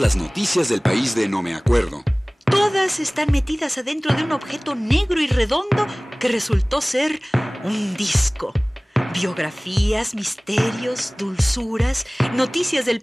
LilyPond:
\new DrumStaff \with { instrumentName = "Drums" } \drummode { \time 4/4 \tempo 4 = 74 <cymc hh bd>16 hh8 hh16 <hh sn>16 hh16 hh16 hh16 <hh bd>16 hh16 <hh bd>16 hh16 <hh sn>16 hh16 hh16 hh16 | <hh bd>16 hh8 hh16 <hh sn>16 hh16 hh16 hh16 <hh bd>16 hh16 <hh bd>16 hh16 <hh sn>16 hh16 hh16 hh16 | <hh bd>16 hh8 hh16 <hh sn>16 hh16 hh16 hh16 <hh bd>16 hh16 <hh bd>16 hh16 <hh sn>16 hh16 hh16 hh16 | <hh bd>16 hh16 hh16 hh16 <hh sn>16 hh16 hh16 hh16 <hh bd>16 hh16 <hh bd>16 hh16 <hh sn>16 hh16 hh16 hh16 | }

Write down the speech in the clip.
las noticias del país de no me acuerdo. Todas están metidas adentro de un objeto negro y redondo que resultó ser un disco. Biografías, misterios, dulzuras, noticias del